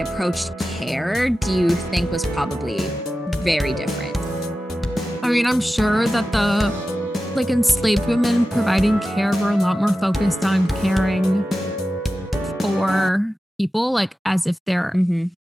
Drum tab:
CC |----------------|----------------|----------------|x---------------|
HH |x-x-x-x-x-x-x-x-|x-x-x-x-x-x-x-o-|x-x-x-x-x-x-x-o-|--x-x-x-x-x-x-o-|
SD |----o-------o---|----o-------o---|----o-------o---|----o-------o---|
BD |----------o---o-|o-------o-o---o-|---o------o---o-|o-------o-o-----|

CC |----------------|----------------|
HH |x-x-x-x-x-x-x-o-|x-x-x-x-x-x-x-o-|
SD |----o-------o---|----o-------o---|
BD |o---------o---o-|o-------o-o-----|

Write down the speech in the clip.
approached care do you think was probably very different? I mean, I'm sure that the like enslaved women providing care were a lot more focused on caring for people, like as if they're mm-hmm.